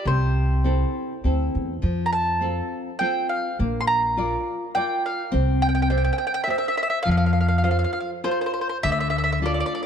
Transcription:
0.05 C2 C3 C5
0.64 C4 E4 A4
1.24 D2 C4 E4 A4
1.55 E2
1.82 F2 F3
2.06 A#5
2.12 A5
2.41 C4 F4 A4
2.99 C4 F4 A4 G5
3.29 F5
3.59 A#1 A#3
3.81 C6
3.87 A#5
4.17 F4 A#4 D5
4.75 F4 A#4 D5 G5
5.06 F5
5.32 C2 C4
5.62 G5
5.69 G5
5.75 G5
5.82 G5
5.90 C5 D5 E5 G5
5.98 G5
6.04 G5
6.13 G5
6.18 G5
6.27 G5
6.34 G5
6.44 C5 E5
6.48 D5 E5
6.58 E5
6.68 E5
6.78 E5
6.83 E5
6.90 E5
7.03 F3 F5
7.07 F2
7.11 F5
7.17 F5
7.26 F5
7.33 F5
7.41 F5
7.48 F5
7.58 F5
7.63 F4 A4 C5 F5
7.71 F5
7.79 F5
7.84 F5
7.93 F5
8.00 F5
8.24 F4 A4 C5
8.31 C5
8.41 C5
8.46 C5
8.54 C5
8.61 C5
8.69 C5
8.83 D2 D3 E5
8.92 E5
9.00 E5
9.10 E5
9.18 E5
9.24 E5
9.32 E5
9.42 D4 F4 A4 D5
9.54 D5
9.60 D5
9.66 D5
9.75 D5
9.83 D5

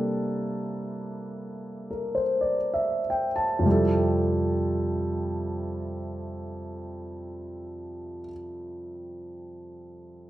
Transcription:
Already playing: C3 G3 A#3 D4 E4 A4
1.91 A#4
2.15 C5
2.41 D5
2.74 E5
3.10 G5
3.36 A5
3.59 F2 C3
3.66 G3 E4
3.72 A4

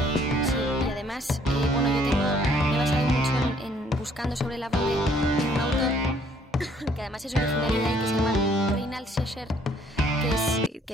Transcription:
Already playing: D2 D3 D4
0.16 snare
0.31 floor tom, mid tom
0.46 C2 C3 C4, kick
0.81 floor tom
1.30 floor tom, mid tom
1.46 C#2 C#3 C#4, kick
1.63 floor tom
2.11 G1 G2 G3, kick, floor tom
2.43 D2 D3 D4, kick
2.60 floor tom
2.93 floor tom
3.09 C2 C3 C4, kick
3.42 floor tom
3.92 floor tom, mid tom
4.24 floor tom
4.41 mid tom
4.73 G1 G2 G3, kick, floor tom
5.06 D2 D3 D4, kick
5.23 floor tom
5.38 snare
5.56 floor tom, mid tom
5.72 C2 C3 C4, kick
6.05 floor tom
6.54 floor tom, mid tom
6.87 floor tom
7.35 D2 D3 D4, kick, floor tom
7.68 A2 A3 A4, kick
7.85 floor tom
8.19 floor tom
8.34 G2 G3 G4, kick
8.69 floor tom
9.17 floor tom, mid tom
9.50 floor tom
9.66 mid tom
9.98 D2 D3 D4, kick, floor tom
10.30 A2 A3 A4, kick
10.48 floor tom

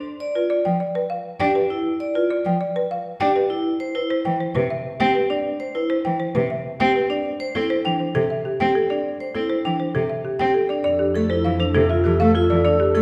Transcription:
0.20 D5
0.35 F4 B4
0.50 D5
0.65 F3 G5
0.80 D5
0.95 B4
1.10 F5
1.40 D4 G4 G5
1.55 B4
1.70 E4
2.00 D5
2.15 F4 B4
2.31 D5
2.45 F3 G5
2.61 D5
2.76 B4
2.91 F5
3.20 D4 G4 G5
3.36 B4
3.50 E4
3.80 C5
3.95 E4 B4
4.10 C5
4.25 E3 G5
4.40 C5
4.55 C3 B4
4.70 E5
5.00 C4 G4 G5
5.15 B4
5.30 D4 D5
5.60 C5
5.75 E4 B4
5.90 C5
6.05 E3 G5
6.20 C5
6.35 C3 B4
6.50 E5
6.80 C4 G4 G5
6.96 B4
7.10 D4 D5
7.40 C5
7.55 C4 E4 A4
7.70 C5
7.85 E3 D4 G5
8.00 C5
8.15 C3 A4
8.30 E5
8.45 G4
8.60 C4 G4 G5
8.75 A4
8.90 D4 D5
9.20 C5
9.35 C4 E4 A4
9.50 C5
9.65 E3 D4 G5
9.80 C5
9.95 C3 A4
10.10 E5
10.25 G4
10.39 C4 G4 G5
10.54 A4
10.69 D4 D5
10.84 F2 D4 A4 D5
10.99 G4
11.14 A3 A4
11.30 E4 C5
11.45 E3 F5
11.60 D4 C5
11.75 C3 A4
11.90 F4 E5
12.04 E3 G4
12.20 A3 A4 F5
12.35 F4 A4
12.50 E3 D5
12.65 D4 D5
12.80 G4
12.95 A3 A4

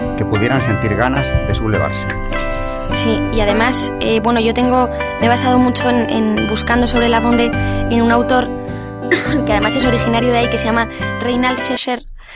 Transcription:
Already playing: D2
0.00 G2 D3 G3 B3 D4 G4
0.35 D5 F5
0.56 C2 C3 G3 C4 E4 G4 C5 E5
0.92 C4 E4 G4
1.15 C3 G3 C4 E4 G4 D5
1.50 C4 E4 G4
1.73 G1 G3 C4 E4 G4 C5
2.08 C4 E4 G4
2.30 C3 G3 C4 E4 G4 C5
2.36 E5
2.89 G1 G2 D3 G3 B3 D4 G4 B4
2.93 D5
3.24 G3 B3 D4 G4
3.47 G2 D3 G3 B3 D4 G4 B4
3.81 G3 B3 D4 G4
4.04 D2 G3 B3 D4 G4
4.40 G3 B3 D4 G4
4.62 G2 D3 G3 B3 D4 G4
5.00 B4 D5
5.19 G1 G2 D3 G3 B3 D4 G4 B4
5.24 D5
5.55 G3 B3 D4 G4
5.78 G2 D3 G3 B3 D4 G4 D5 A5
6.14 G3 B3 D4 G4
6.36 D2 G3 B3 D4 G4 D5 G5
6.71 G3 B3 D4 G4
6.94 G2 D3 G3 B3 D4 G4 B4 E5
7.32 D5 F5
7.52 G1 G2 D3 G3 B3 D4 G4 D5 G5
7.86 G3 B3 D4 G4
8.10 G2 D3 G3 B3 D4 G4
8.44 G3 B3 D4 G4
8.67 A1 G3 B3 D4 G4
9.02 G3 B3 D4 G4
9.25 B1 G2 D3 G3 B3 D4 G4
9.62 D5 F5
9.81 C2 C3 G3 C4 E4 G4 B4 C5 D5 E5
10.03 C5
10.09 E5
10.18 C4 E4 G4
10.40 C3 G3 C4 E4 G4 D5
10.76 C4 E4 G4
10.99 G1 G3 C4 E4 G4
11.03 C5
11.33 C4 E4 G4
11.49 A4 C5
11.57 C3 G3 C4 E4 G4 B4

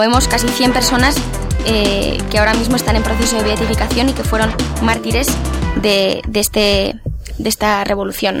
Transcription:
0.13 E1 E3 G3 B3 E4 G4 B4, kick, closed hi-hat, ride
0.22 snare
0.31 closed hi-hat, ride, shaker
0.39 snare
0.48 G3, snare, closed hi-hat, ride
0.56 snare
0.65 E1, open hi-hat, ride, shaker
0.74 cross-stick, ride
0.82 E4, closed hi-hat, ride, shaker
0.99 E3 E4 G4 B4, kick, closed hi-hat, ride, shaker
1.08 snare
1.16 E1, snare, closed hi-hat, open hi-hat
1.25 closed hi-hat, ride
1.34 G3, cross-stick, open hi-hat, ride, shaker
1.42 cross-stick, closed hi-hat
1.51 C4 F4 G4 C5, kick, closed hi-hat, ride
1.59 snare, ride
1.68 G1 E4, kick, closed hi-hat, ride, shaker
1.76 ride
1.85 F1 E3, snare, closed hi-hat, ride
2.02 snare, open hi-hat, ride, shaker
2.11 cross-stick, snare
2.19 G1 G3, cross-stick, closed hi-hat, ride, shaker
2.28 ride
2.36 kick, closed hi-hat, ride, shaker
2.53 E4, snare, closed hi-hat, ride
2.62 closed hi-hat
2.71 E3 F4 G4 C5, snare, open hi-hat, ride, shaker
2.79 snare, closed hi-hat, ride
2.88 C2 D4 G4 C5, kick, closed hi-hat, ride
2.96 snare
3.05 G3, closed hi-hat, ride, shaker
3.13 snare
3.22 snare, closed hi-hat, ride
3.31 snare
3.39 C2 E4, open hi-hat, ride, shaker
3.48 cross-stick, ride
3.56 E3, closed hi-hat, ride, shaker
3.73 D4 G4 C5, kick, closed hi-hat, ride, shaker
3.82 snare
3.90 C2 G3, snare, closed hi-hat, open hi-hat
3.99 closed hi-hat, ride
4.08 cross-stick, snare, open hi-hat, ride, shaker
4.16 cross-stick, snare, closed hi-hat, ride
4.25 A3 E4 F4 D5, kick, closed hi-hat, ride
4.34 snare, ride
4.42 F1 E3, kick, closed hi-hat, ride, shaker
4.51 ride
4.59 D2, snare, closed hi-hat, ride
4.76 G3, snare, open hi-hat, ride, shaker
4.85 cross-stick, snare
4.94 cross-stick, closed hi-hat, ride, shaker
5.11 E4, kick, closed hi-hat, ride, shaker
5.19 snare
5.28 C2 E3, snare, closed hi-hat, ride
5.36 closed hi-hat
5.45 E4 F4 D5, snare, open hi-hat, ride, shaker
5.53 snare, closed hi-hat, ride, shaker
5.62 E1 E3 E4 G4 B4, kick, snare

